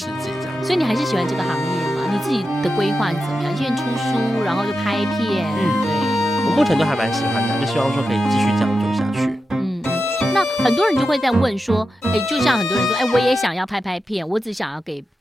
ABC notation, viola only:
X:1
M:6/8
L:1/16
Q:3/8=54
K:Cm
V:1 name="Viola"
E G E G E G E G E G E G | D F D F D F C E C E C E | E C E C E C E C E C E C | B, _D B, D B, D E C E C E C |
[K:Clyd] C2 C2 C2 C2 C2 C2 | ^A,2 A,2 A,2 B,2 B,2 B,2 |]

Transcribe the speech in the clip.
世界这样，所以你还是喜欢这个行业吗？你自己的规划是怎么样？现在出书，然后就拍片，嗯，对，我目前都还蛮喜欢的，就希望说可以继续这样做下去。嗯嗯，那很多人就会在问说，哎、欸，就像很多人说，哎、欸，我也想要拍拍片，我只想要给